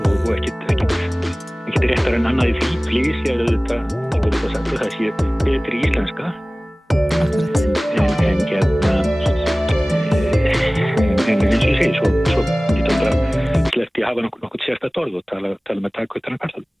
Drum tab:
HH |x-----x-----x-----x-----x-----x-----x-x-x-------|x-----x-----------x-----x-----x-----x-----x-----|x-----x-----x-----x-----x-----x-----x-x-x-------|x-----x-----------x-----------------------------|
CP |------------------------x-----------------------|------x-----------------x-----------------------|------------------------x-----------------------|------------------------------------------------|
SD |------------------------o--------o--------------|------o-----------------o-----------------------|------------------------o--------o--------------|------------------------------------------------|
BD |o-----------------o--o--------------------------|o-----o-----------o-----------------------------|o-----------------o--o--------------------------|o-----o-----------o-----------------------------|

HH |x-----x-----x-----x-----x-----x--x--x-----x-----|x-----x-----x-----x-----x-----x-----x-----o-----|x-----x-----x-----x-----x-----x--x--x-----x-----|x-----x-----x-----x-----x-x-x-x-----x-----o-----|
CP |------x-----------------x-----------------------|------x-----------------x-----------------------|------x-----------------x-----------------------|------x-----------------x--------------------x--|
SD |------o-----------------o--------o--------------|------o-----------------o-----------------------|------o-----------------o--------o--------------|------o-----------------o--------------------o--|
BD |o-----------------o-----------o-----o-----------|o-----o-----------o-----------o-----------o-----|o-----------------o-----------o-----o-----------|o-----o-----------o-----------o-----------o-----|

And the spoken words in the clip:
og, og ekkit, ekkit, ekkit réttar en annað í því. Flýs ég er auðvitað, getur auðvitað sagt að það sé betri íslenska en, en, en hérna eh, en, en eins og segi svo, svo getum bara sleppt í að hafa nokkuð nokkuð sérstætt orð og tala, tala með takkvöldan kartablu.